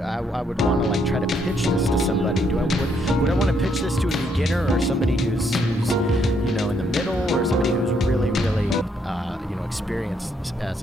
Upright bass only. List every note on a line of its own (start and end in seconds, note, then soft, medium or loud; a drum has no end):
0.60 1.12 D#2 medium
1.17 muted upright bass stroke soft
1.32 muted upright bass stroke soft
1.52 1.84 A#1 medium
2.37 2.56 D#2 medium
2.58 2.73 D#3 medium
2.72 3.04 D#2 medium
3.07 3.94 A#1 medium
3.98 muted upright bass stroke soft
4.13 muted upright bass stroke soft
4.35 4.66 F2 medium
5.19 5.42 C2 medium
5.40 5.85 A#2 medium
5.90 6.77 G#1 medium
6.82 muted upright bass stroke soft
6.95 muted upright bass stroke soft
7.17 7.48 D#2 medium
8.01 8.20 G#1 medium
8.22 8.35 G#2 medium
8.37 8.68 G1 medium